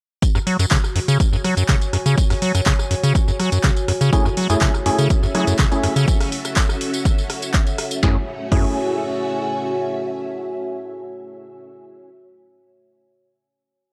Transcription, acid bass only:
0.35 F#2
0.47 F#3
0.59 F#2
0.71 C#3
0.96 F#2
1.08 C#3
1.33 F#2
1.44 F#3
1.57 F#2
1.69 C#3
1.93 F#2
2.06 C#3
2.30 F#2
2.42 F#3
2.55 F#2
2.66 C#3
2.91 F#2
3.03 C#3
3.28 F#2
3.40 F#3
3.52 F#2
3.64 C#3
3.88 F#2
4.01 C#3
4.25 F#2
4.37 F#3
4.50 F#2
4.62 C#3
4.86 F#2
4.99 C#3
5.23 F#2
5.35 F#3
5.47 F#2
5.59 C#3
5.84 F#2
5.96 C#3
8.03 F#2
8.52 F#2

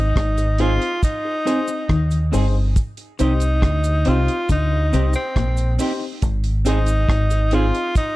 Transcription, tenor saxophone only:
Already playing: D#4
0.60 F4
1.04 D#4
3.22 D#4
4.08 F4
4.52 D#4
5.16 C4
6.69 D#4
7.54 F4
7.97 D#4

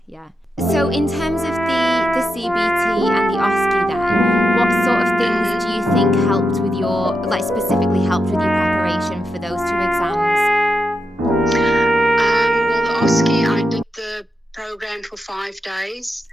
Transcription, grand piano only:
0.58 F2 F3
0.63 A3 E5
0.69 G4
2.97 G3 C4 F4 A4
4.10 G#2 F#3
4.15 A#3 B3
4.20 G#4
5.86 G2 F3
5.92 C#3 B3
5.97 G4
6.82 E5
7.05 D5
7.27 C#5
7.49 B4
7.69 F#2 F#3 A#3 F4 G#4
11.19 E2 E3
11.25 A#3 D4
11.30 G4
13.00 A2 E3 A#3 C#4 G4

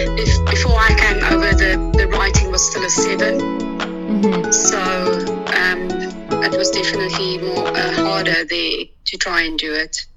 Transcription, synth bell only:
1.10 F#6
1.31 E6
2.56 C#6
2.77 B5
2.98 E6
4.44 F#6
4.65 E6
6.31 E6
7.77 F#6
7.98 E6

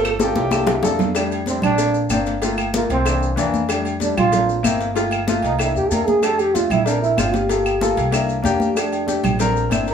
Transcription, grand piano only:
Already playing: A#3 C4 F4 A4
0.19 A#3 C4 F4 A4
0.52 A#3 D4 E4 A4
0.83 A#3 D4 E4 A4
1.15 G3 A3 D4
1.47 G3 A3 D4
1.77 A#3 C4 D4
2.10 A#3 C4 D4
2.42 A3 A#3 F4
2.74 A3 A#3 F4
3.06 E3 A#3 D4
3.36 E3 A#3 D4
3.69 G3 A3 D4
4.00 G3 A3 D4
4.32 A#3 C4 D4
4.63 A#3 C4 E4
4.95 A3 A#3 F4
5.27 A3 A#3 F4
5.60 A#3 D4 E4
5.90 A#3 D4 E4
6.22 A3 D4 G4
6.54 A3 D4 F4
6.86 C4 D4 A#4
7.17 C4 D4 F4
7.49 A#3 F4 A4
7.81 A#3 F4 A4
8.11 A#3 D4 E4
8.42 A#3 D4 G4
8.75 A3 D4 G4
9.07 A3 D4 G4
9.39 C4 D4 A#4
9.70 C4 D4 E4

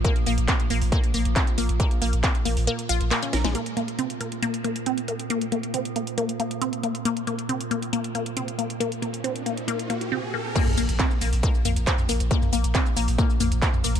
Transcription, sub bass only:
0.27 A#1
0.38 A#1
0.70 A#1
0.82 A#1
1.14 A#1
1.25 A#1
1.58 A#1
1.69 A#1
2.02 A#1
2.13 A#1
2.46 A#1
2.57 A#1
2.89 A#1
3.01 A#1
3.33 A#1
3.44 A#1
10.78 A#1
10.89 A#1
11.21 A#1
11.33 A#1
11.65 A#1
11.76 A#1
12.09 A#1
12.20 A#1
12.53 A#1
12.64 A#1
12.97 A#1
13.08 A#1
13.40 A#1
13.52 A#1
13.84 A#1
13.96 A#1

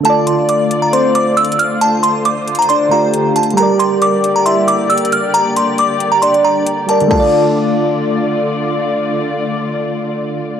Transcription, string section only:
0.05 D3 A3 F4 D5
1.81 C5
3.58 A#3 G4 D5
7.11 D3 A3 F4 D5

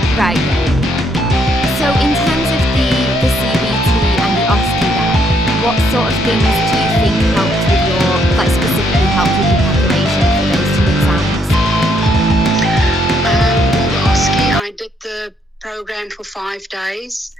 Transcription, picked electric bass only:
0.03 D1
0.19 D1
0.35 G1
0.51 F1
0.68 F1
0.83 F1
0.98 F1
1.16 A#1
1.31 C2
1.47 C2
1.63 C2
1.79 C2
1.95 C2
2.11 A#1
2.28 C2
2.44 C2
2.59 C2
2.91 C2
3.22 C2
3.39 C2
3.54 A#1
3.70 C2
3.86 A#1
4.01 A#1
4.18 A#1
4.33 A#1
4.50 A#1
4.66 G1
4.81 A#1
4.98 A1
5.14 A1
5.45 A1
5.78 A1
5.92 A1
6.08 G1
6.24 A1
6.41 A1
6.54 A1
6.72 A1
6.88 A1
7.05 A1
7.35 A1
7.51 A1
7.67 F1
7.98 F1
8.31 C2
8.63 A1
8.79 G1
8.95 G1
9.11 G1
9.26 G1
9.43 G1
9.59 G1
9.91 G1
10.08 G1
10.22 G1
10.54 G1
10.87 D2
11.17 G1
11.33 G1
11.51 A1
11.65 A1
11.81 A1
11.97 A1
12.15 A1
12.46 A1
12.61 A1
12.77 F1
13.10 F1
13.40 C2
13.73 F1
13.89 G1
14.06 G1
14.23 G1
14.37 G1
14.53 G1

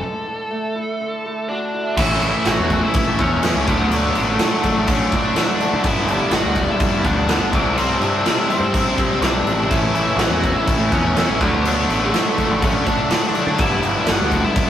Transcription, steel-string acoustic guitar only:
Already playing: A3 A4
0.02 D3
0.27 D3
0.51 A3
0.76 E4
1.01 D3
1.26 A3
1.51 F#4
1.74 E4

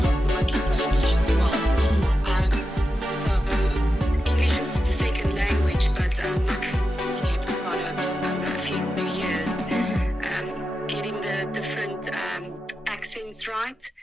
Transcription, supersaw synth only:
Already playing: D3
0.04 A3 C#4 F#4
1.03 E3 G4
2.03 D3 G3 A#3 G4
4.01 D3 A3 C#4 F#4
5.75 G3 B3 F#5
7.98 F#2 A3 C#4
9.96 D3 A3 F#4 C#5

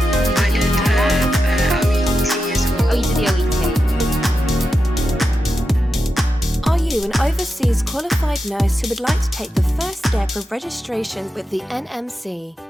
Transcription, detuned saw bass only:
0.13 F1
0.61 F1
1.10 F1
1.58 F1
2.07 F1
2.55 F1
3.03 D#1
3.52 D#1
4.00 D#1
4.49 D#1
4.97 D#1
5.45 D#1
5.94 D#1
6.42 D#1

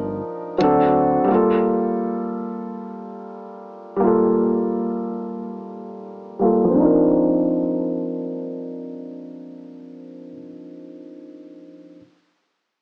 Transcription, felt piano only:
Already playing: F3 D4 D#4 A#4
0.58 F#3 C4 D4
0.63 A4
1.24 G3 A#3
1.31 F4 A4
3.96 G3 A#3
4.04 F4 A4
6.39 G3 A#3 F4
6.45 A4
6.64 F3
6.70 C4
6.75 D4
6.80 D#4
6.85 A#4

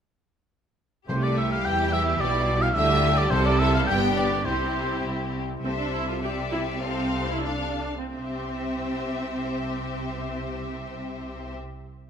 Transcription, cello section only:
1.10 C3
1.67 E3
2.22 B2
2.76 D3
3.32 C3
3.88 G2
4.46 C3
5.05 C2
5.65 C3
8.16 C3

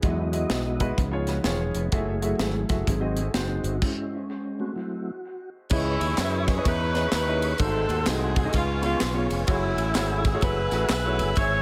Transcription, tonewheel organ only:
0.01 F#3 G#3 B3 E4 F#4 D#5
0.98 F3 B3 D#4
1.93 A3 E4 G#4
2.23 F#3 A3 E4
2.87 F#3 C4 D#4 G#4
3.36 C4 D#4 F#4
3.81 G#3 C#4 E4
4.60 A3 C4 F#4
4.76 F#3 A3 C4 E4
5.71 B4 C#5 D#5 C#6
7.60 F#4 F#5 G#5 C6
8.54 B4 F5 C#6
9.48 G#4 F#5 E6
11.37 C#5 E5

